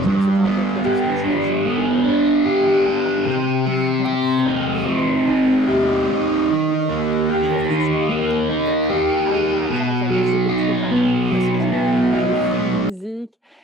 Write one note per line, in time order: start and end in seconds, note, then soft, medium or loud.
0.06 2.06 G2 medium
0.45 1.64 B3 medium
0.85 2.45 G4 medium
1.24 2.03 D4 medium
1.65 3.26 B3 medium
2.04 2.85 D4 medium
2.45 4.04 G4 medium
2.86 3.26 D4 medium
3.25 5.27 C3 medium
3.66 4.85 C4 medium
4.05 5.66 G4 medium
4.45 5.27 D#4 medium
4.86 6.48 C4 medium
5.28 6.08 D#4 medium
5.67 6.48 G4 medium
6.08 7.70 D#4 medium
6.50 8.51 D#3 medium
6.89 8.07 A#3 medium
7.29 8.88 G4 medium
7.70 8.48 D#4 medium
8.09 9.70 A#3 medium
8.50 9.30 D#4 medium
8.90 9.71 G4 medium
9.31 9.71 D#4 medium
9.69 11.72 B2 medium
10.10 11.30 F#3 medium
10.49 12.11 D#4 medium
10.91 11.71 B3 medium
11.31 12.90 F#3 medium
11.72 12.51 B3 medium
12.13 12.90 D#4 medium
12.52 12.90 B3 medium